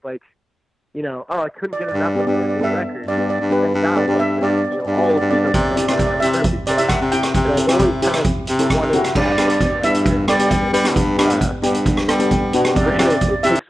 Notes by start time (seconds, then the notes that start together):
1.73 D5
1.81 D5
1.89 D5
1.94 G2 D5
2.04 D5
2.13 B3 D4 G4 D5
2.19 D5
2.27 G2 B3 D4 G4 D5
2.34 D5
2.42 D5
2.49 D5
2.60 G2 B3 D4 A4 E5
3.06 G2 D5
3.17 B3 D4 G4
3.30 D5
3.41 G2
3.50 B3 D4 G4 B4
3.74 G2
3.96 B3 D4 A4 D5
4.07 G2 B3 D4 G4
4.20 E5
4.40 G2 B3 D4 G4 D5
4.50 D5
4.57 D5
4.65 D5
4.72 D5
4.80 D5
4.87 G2 D5
4.95 B3 D4 F#4 D5
5.03 D5
5.10 D5
5.18 G2 D5
5.31 B3 D4 A4 D5
5.38 D5
5.47 D5
5.54 C3 D5, kick, closed hi-hat
5.61 D5
5.69 D5
5.76 C4 E4 G4 D5, closed hi-hat
5.85 C3 C4 D5, cross-stick, closed hi-hat
5.89 E4 G4 D5
5.99 D5, kick, closed hi-hat
6.07 D5
6.20 C3 C4 E4 G4 E5, closed hi-hat
6.33 closed hi-hat
6.44 kick, closed hi-hat
6.67 C3 D5, closed hi-hat
6.77 C4 E4 G4 E5, closed hi-hat
6.89 F#5, kick, cross-stick, closed hi-hat
7.01 C3
7.12 C4 E4 G4 G5, closed hi-hat
7.23 cross-stick, closed hi-hat
7.35 C3, kick, closed hi-hat
7.57 C4 E4 A4, closed hi-hat
7.68 C3 C4 E4 G4, cross-stick, closed hi-hat
7.79 kick, closed hi-hat
8.02 C3 C4 E4 G4, closed hi-hat
8.14 cross-stick, closed hi-hat
8.24 kick, closed hi-hat
8.47 C3, closed hi-hat
8.59 C4 E4 A4, closed hi-hat
8.70 kick, cross-stick, closed hi-hat
8.82 C3
8.93 C4 E4 F#4, closed hi-hat
9.04 cross-stick, closed hi-hat
9.15 G2 D5, kick, crash
9.25 D5
9.32 D5
9.38 G2 B3 D4 G4 D5, cross-stick, closed hi-hat
9.48 D5, closed hi-hat
9.54 D5
9.61 D5, kick, closed hi-hat
9.70 D5
9.83 G2 B3 D4 E4 E5, closed hi-hat
9.95 closed hi-hat
10.06 kick, closed hi-hat
10.28 G3 B3 D4 A4 D5, cross-stick, closed hi-hat
10.39 B3 D4 G4, closed hi-hat
10.51 kick, closed hi-hat
10.73 G3 B3 D4 G4 B4, closed hi-hat
10.84 B3 D4 G4, cross-stick, closed hi-hat
10.96 G2, kick, closed hi-hat
11.17 G2 B3 D4 G4, cross-stick, closed hi-hat
11.30 closed hi-hat
11.41 kick, closed hi-hat
11.62 G2 B3 D4 G4, closed hi-hat
11.74 closed hi-hat
11.86 kick, closed hi-hat
11.97 cross-stick
12.08 G3 B3 D4 A4, cross-stick, closed hi-hat
12.19 B3 D4 G4, closed hi-hat
12.31 kick, closed hi-hat
12.53 B2 B3 D4 F#4, closed hi-hat
12.65 B3 D4 G4, cross-stick, closed hi-hat
12.76 C3 D5, kick, closed hi-hat
12.84 D5
12.92 D5
12.98 C3 C4 E4 G4 D5, cross-stick, closed hi-hat
13.08 D5, closed hi-hat
13.15 D5
13.21 D5, kick, closed hi-hat
13.29 D5
13.43 C3 C4 E4 G4 E5, closed hi-hat
13.55 closed hi-hat